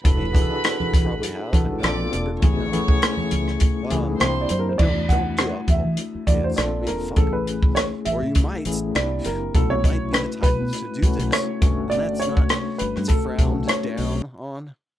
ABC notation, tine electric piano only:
X:1
M:4/4
L:1/8
Q:"Swing 16ths" 1/4=101
K:Emix
V:1 name="Tine electric piano"
[B,DEFA] [B,DEFGA]3 z [B,DEFA] [_B,=CD=FA]2 | [A,B,CEG] [A,B,CEG]3 z [A,B,CEG] [_B,=CDE=G]2 | [G,A,B,DEF]3 z2 [A,B,DEF] [_B,=CD=FA]2 | [A,B,CEG]3 z2 [A,B,CEG] [_B,=CDE=G]2 |
[A,B,CEF]3 z2 [A,B,CEF]2 [A,B,CDF]- | [A,B,CDF]2 z3 [A,B,CDF]2 z |]